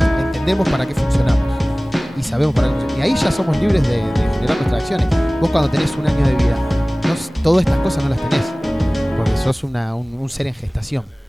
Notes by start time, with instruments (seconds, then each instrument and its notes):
0.00 string section C#2 E3 G#3 B3 D#4, upright bass C#2, tenor saxophone E4, kick, closed hi-hat
0.32 string section C#2 E3 G#3 B3 D#4, tenor saxophone D#4, closed hi-hat
0.52 closed hi-hat
0.65 snare, closed hi-hat
0.82 closed hi-hat
0.95 upright bass B1, string section B2 F#3 A3 C#4 D#4, tenor saxophone C#4, kick, closed hi-hat
1.14 kick, closed hi-hat
1.29 kick, closed hi-hat
1.60 upright bass A1, tenor saxophone C#4, kick, closed hi-hat
1.78 closed hi-hat
1.92 snare, closed hi-hat
2.24 upright bass D2, closed hi-hat
2.43 closed hi-hat
2.55 string section C#2 E3 G#3 B3 D#4, upright bass C#2, tenor saxophone C#4, kick, closed hi-hat
2.89 closed hi-hat
3.05 string section C#2 E3 G#3 B3 D#4, tenor saxophone D#4, closed hi-hat
3.20 tenor saxophone E4, snare, closed hi-hat
3.37 closed hi-hat
3.51 upright bass F#1, string section F#2 E3 G#3 A3 C#4, tenor saxophone D#4, closed hi-hat
3.69 kick, closed hi-hat
3.84 tenor saxophone C#4, closed hi-hat
4.02 tenor saxophone E4
4.15 upright bass F#1, tenor saxophone F#4, kick, closed hi-hat
4.33 closed hi-hat
4.47 snare, closed hi-hat
4.66 kick
4.80 closed hi-hat
4.99 upright bass D2, kick, closed hi-hat
5.11 string section C#2 E3 G#3 B3 D#4, upright bass C#2, tenor saxophone E4, kick, closed hi-hat
5.29 closed hi-hat
5.43 string section C#2 E3 G#3 B3 D#4, tenor saxophone D#4, closed hi-hat
5.63 closed hi-hat
5.76 snare, closed hi-hat
5.92 closed hi-hat
6.05 upright bass B1, string section B2 F#3 A3 C#4 D#4, tenor saxophone C#4, kick, closed hi-hat
6.25 kick, closed hi-hat
6.39 kick, closed hi-hat
6.56 closed hi-hat
6.71 upright bass A1, tenor saxophone C#4, kick, closed hi-hat
6.88 closed hi-hat
7.03 snare, closed hi-hat
7.22 closed hi-hat
7.35 upright bass D2, closed hi-hat
7.54 closed hi-hat
7.66 string section C#2 E3 G#3 B3 D#4, upright bass C#2, tenor saxophone C#4, kick, closed hi-hat
8.00 closed hi-hat
8.15 string section C#2 E3 G#3 B3 D#4, tenor saxophone D#4, closed hi-hat
8.31 tenor saxophone E4, snare, closed hi-hat
8.47 closed hi-hat
8.61 upright bass F#1, string section F#2 E3 G#3 A3 C#4, tenor saxophone D#4, closed hi-hat
8.80 kick, closed hi-hat
8.95 tenor saxophone C#4, closed hi-hat
9.12 tenor saxophone E4
9.26 upright bass F#1, tenor saxophone F#4, kick, closed hi-hat
9.44 closed hi-hat